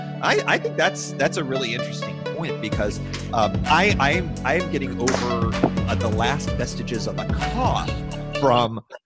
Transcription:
Already playing: tine electric piano D3 F#3 A3, synth pluck F#5
0.15 tine electric piano D4
0.38 tine electric piano D3, synth pluck C#5
0.62 tine electric piano D5
0.85 tine electric piano D3, synth pluck D5
1.08 tine electric piano F#3
1.32 tine electric piano D3
1.55 tine electric piano A3, synth pluck E5
1.79 tine electric piano D3, synth pluck D5
2.02 tine electric piano D4, synth pluck C#5
2.26 tine electric piano D3, synth pluck B4
2.49 synth pluck A4, tine electric piano D5
2.72 808-style bass F#1, tine electric piano F#2, synth pluck C#5, kick, closed hi-hat
2.96 tine electric piano C#3, closed hi-hat
3.19 tine electric piano F#2, closed hi-hat
3.43 tine electric piano F#3, synth pluck E5
3.54 808-style bass F#1, kick
3.66 tine electric piano F#2, synth pluck F#5, clap, closed hi-hat
3.90 808-style bass F#1, tine electric piano A3, kick
4.13 808-style bass F#1, tine electric piano F#2, synth pluck B4, kick, closed hi-hat
4.37 tine electric piano C#4, closed hi-hat
4.60 tine electric piano F#2, synth pluck C#5, closed hi-hat
4.84 tine electric piano C#3
5.07 tine electric piano F#2, closed hi-hat
5.30 tine electric piano F#3, synth pluck E5
5.42 808-style bass F#1, kick
5.54 tine electric piano F#2, synth pluck D5, clap, closed hi-hat
5.77 808-style bass F#2, tine electric piano A3, synth pluck C#5, kick, closed hi-hat
5.89 clap
6.00 tine electric piano F#2, synth pluck B4, closed hi-hat
6.06 closed hi-hat
6.12 808-style bass F#1, kick, closed hi-hat
6.18 closed hi-hat
6.24 tine electric piano C#4, synth pluck A4, closed hi-hat
6.47 808-style bass D1, tine electric piano D3, synth pluck D5, kick, closed hi-hat
6.71 tine electric piano F#3, closed hi-hat
6.94 808-style bass F#1, tine electric piano D3, closed hi-hat
7.18 tine electric piano A3, synth pluck E5
7.29 808-style bass A1, kick
7.41 tine electric piano D3, synth pluck F#5, clap, closed hi-hat
7.65 808-style bass F#1, tine electric piano D4, kick
7.88 808-style bass D1, tine electric piano D3, synth pluck C#5, kick, closed hi-hat
8.12 tine electric piano D5, closed hi-hat
8.35 tine electric piano D3, synth pluck D5, closed hi-hat
8.58 tine electric piano F#3

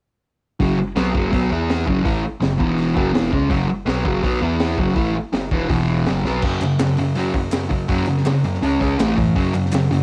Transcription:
0.60 tine electric piano F#1, distorted electric guitar F#2 C#3 F#3, kick, open hi-hat
0.77 tine electric piano F#1, muted distorted electric guitar stroke
0.96 tine electric piano B1, distorted electric guitar B2 F#3 B3, snare, open hi-hat
1.14 tine electric piano F#1, distorted electric guitar F#2 C#3 F#3, kick
1.31 tine electric piano B1, distorted electric guitar B2 F#3 B3, kick, open hi-hat
1.51 tine electric piano E2, distorted electric guitar E3 B3 E4
1.69 snare, open hi-hat
1.86 tine electric piano F#1, distorted electric guitar F#2 C#3 F#3, kick
2.03 tine electric piano A1, distorted electric guitar A2 E3 A3, kick, open hi-hat
2.22 tine electric piano F#1, muted distorted electric guitar stroke
2.40 tine electric piano F#1, distorted electric guitar F#2 C#3, snare, open hi-hat
2.58 tine electric piano E1, distorted electric guitar E2 B2 E3, kick
2.78 open hi-hat
2.95 tine electric piano F#1, distorted electric guitar F#2 C#3 F#3, kick
3.13 tine electric piano E1, distorted electric guitar E2 B2 E3, snare, open hi-hat
3.32 tine electric piano C#2, distorted electric guitar C#3 G#3 C#4, kick
3.49 tine electric piano F#1, distorted electric guitar F#2 C#3 F#3, kick, open hi-hat
3.68 tine electric piano F#1, muted distorted electric guitar stroke
3.86 tine electric piano B1, distorted electric guitar B2 F#3 B3, snare, open hi-hat
4.03 tine electric piano F#1, distorted electric guitar F#2 C#3 F#3, kick
4.23 tine electric piano B1, distorted electric guitar B2 F#3 B3, kick, open hi-hat
4.41 tine electric piano E2, distorted electric guitar E3 B3 E4
4.60 snare, open hi-hat
4.78 tine electric piano F#1, distorted electric guitar F#2 C#3 F#3, kick
4.96 tine electric piano A1, distorted electric guitar A2 E3 A3, kick, open hi-hat
5.15 tine electric piano F#1, muted distorted electric guitar stroke
5.33 tine electric piano F#1, distorted electric guitar F#2 C#3, snare, open hi-hat
5.51 tine electric piano E1, distorted electric guitar E2 B2 E3, kick
5.68 tine electric piano E1, distorted electric guitar E2 B2 E3, kick, open hi-hat
6.05 tine electric piano F#1, distorted electric guitar F#2 C#3 F#3, snare, open hi-hat
6.24 tine electric piano B1, distorted electric guitar B2 F#3 B3, snare
6.42 tine electric piano F#2, distorted electric guitar F#2 C#3 F#3, kick, crash
6.60 tine electric piano F#2, distorted electric guitar F#2 C#3, clap, open hi-hat
6.79 tine electric piano F#2, distorted electric guitar F#2 C#3, snare, clap, open hi-hat
6.97 tine electric piano F#2, distorted electric guitar F#2 C#3, open hi-hat
7.15 distorted electric guitar F#2 C#3 F#3, tine electric piano F#3, open hi-hat
7.34 distorted electric guitar F#2 C#3, tine electric piano F#2, kick, open hi-hat
7.52 tine electric piano F#2, distorted electric guitar F#2 C#3, snare, clap, open hi-hat
7.69 distorted electric guitar F#2 C#3, tine electric piano F#3, kick, open hi-hat
7.88 distorted electric guitar F#2 C#3 F#3, tine electric piano F#2, kick, open hi-hat
8.06 distorted electric guitar F#2 C#3, tine electric piano F#2, clap, open hi-hat
8.18 snare
8.25 distorted electric guitar F#2 C#3, tine electric piano C#3, snare, clap, open hi-hat
8.43 tine electric piano F#2, distorted electric guitar F#2 C#3, open hi-hat
8.54 snare
8.62 tine electric piano C#2, distorted electric guitar C#3 G#3 C#4, open hi-hat
8.80 tine electric piano C#2, distorted electric guitar C#3 G#3 C#4, kick, open hi-hat
8.98 tine electric piano A1, distorted electric guitar A2 E3 A3, snare, clap, open hi-hat
9.16 tine electric piano F#2, distorted electric guitar A2 E3, kick, open hi-hat
9.35 distorted electric guitar F#2 C#3 F#3, tine electric piano F#2, kick, open hi-hat
9.54 tine electric piano F#2, distorted electric guitar F#2 C#3, clap, open hi-hat
9.66 snare
9.72 tine electric piano F#2, distorted electric guitar F#2 C#3, snare, clap, open hi-hat
9.90 tine electric piano F#2, distorted electric guitar F#2 C#3, open hi-hat

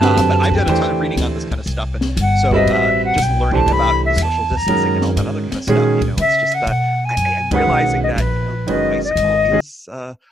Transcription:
Already playing: upright bass G2, flute A5
0.01 grand piano D3 C4 F#4 G4 B4, snare
0.17 upright bass F#2, snare, hi-hat pedal, ride
0.52 flute G5, kick
0.66 upright bass E2, grand piano E3 A3 D4 G4 C5, ride
1.16 upright bass D2, snare, hi-hat pedal, ride
1.51 muted upright bass stroke, kick, ride
1.66 upright bass C2, ride
2.01 snare
2.17 upright bass G1, hi-hat pedal, ride
2.21 flute F#5
2.51 grand piano G3 C4 F#4 B4 E5, flute D#5, kick
2.65 upright bass A1, ride
2.72 flute E5
3.05 flute F#5
3.16 upright bass B1, hi-hat pedal, ride
3.22 flute G5
3.51 grand piano E3 A3 D4 G4 C5, flute A5, kick
3.66 upright bass C2, ride
3.72 flute B5
4.05 flute E5
4.16 upright bass E2, hi-hat pedal, ride
4.22 flute A5
4.52 kick
4.57 flute A#5
4.67 upright bass F#2, grand piano D#3 G#3 C#4 F#4 A#4, ride
5.01 snare
5.17 upright bass G#2, hi-hat pedal, ride
5.52 muted upright bass stroke, snare, ride
5.67 upright bass A#2, grand piano D#3 G#3 C#4 F#4 G#4, ride
6.02 kick, ride
6.17 upright bass C#3, flute E5, hi-hat pedal, ride
6.52 flute F#5, ride
6.66 upright bass B2, flute F#5, ride
7.05 flute G#5
7.17 upright bass F#2, hi-hat pedal, ride
7.51 grand piano D#3 G#3 C#4 F#4 B4, flute F#5, kick, ride
7.68 upright bass B1
8.03 flute D#5
8.16 upright bass A#1, flute B4, hi-hat pedal, ride
8.66 upright bass F#1, grand piano D#3 G#3 C#4 F#4 B4, flute D#5, ride
9.04 flute D#5
9.16 upright bass G#1, hi-hat pedal, ride
9.52 grand piano D#3 G#3 C#4 F#4 G#4

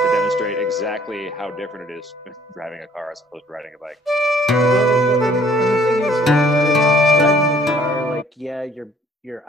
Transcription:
Already playing: dizi B4
4.06 dizi D5
4.48 guzheng B2
4.53 dizi B4
5.20 dizi A4
5.33 dizi B4
5.42 dizi A4
6.02 dizi D5
6.09 dizi B4
6.26 guzheng D3
6.32 dizi D5
6.75 guzheng A3
7.20 guzheng D4
7.67 guzheng E4

